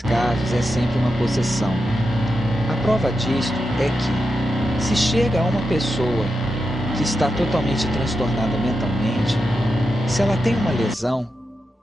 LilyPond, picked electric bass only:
\new Staff \with { instrumentName = "Picked electric bass" } { \clef bass \time 4/4 \key b \minor \tempo 4 = 66 b,,,8 d,,8 fis,,4 a,,4 g,,4 | b,,,4 d,,4 fis,,4 g,,4 | b,,,8 d,,8 fis,,4 a,,4 g,,4 | }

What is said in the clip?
casos é sempre uma possessão. A prova disto é que, se chega a uma pessoa que está totalmente transtornada mentalmente, se ela tem uma lesão,